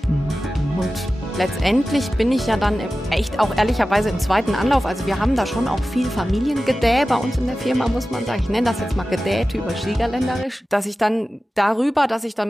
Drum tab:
HH |x-oxx-oxx-oxx-ox|x-oxx-oxx-oxx-ox|x-oxx-oxx-oxx-ox|x-oxx-oxxxoxxxox|
SH |x-xxx-xxx-xxx-xx|x-xxx-xxx-xxx-xx|x-xxx-xxx-xxx-xx|x-xxx-xxx-xxx-xx|
SD |----o-r-----o---|--r-o-------o---|----o-r-----o---|--r-o-------o---|
BD |o---o---o---o---|o---o---o---o---|o---o---o---o---|o---o---o---o---|

HH |x-oxx-oxx-oxx-ox|
SH |x-xxx-xxx-xxx-xx|
SD |----o-r-----o---|
BD |o---o---o---o---|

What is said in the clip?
Mhm. Und letztendlich bin ich ja dann echt auch ehrlicherweise im zweiten Anlauf, also wir haben da schon auch viel Familiengedäh bei uns in der Firma, muss man sagen. Ich nenne das jetzt mal Gedäh über Schiegerländerisch, dass ich dann darüber, dass ich dann